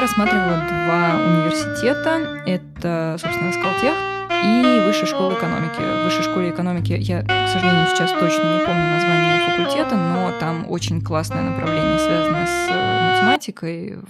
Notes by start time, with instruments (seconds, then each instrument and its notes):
Already playing: upright bass C2, tenor saxophone G#4
0.26 tenor saxophone F#4
0.49 tenor saxophone E4
0.60 tenor saxophone F4
0.73 upright bass D#2
1.10 tenor saxophone D#4
1.58 upright bass A1, tenor saxophone D4
1.75 upright bass A#1
2.25 upright bass D2
2.76 upright bass D#2
3.23 upright bass A#2, tenor saxophone E4
3.28 tenor saxophone F4
3.63 tenor saxophone G4
3.77 upright bass A#1
4.30 tenor saxophone F4
4.63 tenor saxophone D#4
4.77 upright bass D#2
5.12 tenor saxophone C#4
5.29 tenor saxophone A#3
5.77 upright bass A#1, tenor saxophone D#4
6.77 upright bass G#1
7.29 tenor saxophone F#4
7.62 tenor saxophone F#4
7.78 upright bass D#2
8.14 tenor saxophone D#4
8.65 tenor saxophone F4
8.78 upright bass D#2
9.28 upright bass A#2
9.65 tenor saxophone C#4
9.78 upright bass A#1, tenor saxophone C4
10.15 tenor saxophone A#3
10.79 upright bass G#1
11.31 tenor saxophone C4
11.66 tenor saxophone D#4
11.79 upright bass C2
12.34 tenor saxophone F4
12.64 upright bass A#1
12.68 tenor saxophone F#4
12.80 upright bass A1
13.30 upright bass E2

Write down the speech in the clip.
рассматривала два университета. Это, собственно, Скалтех и Высшая школа экономики. В Высшей школе экономики я, к сожалению, сейчас точно не помню название факультета, но там очень классное направление, связанное с э, математикой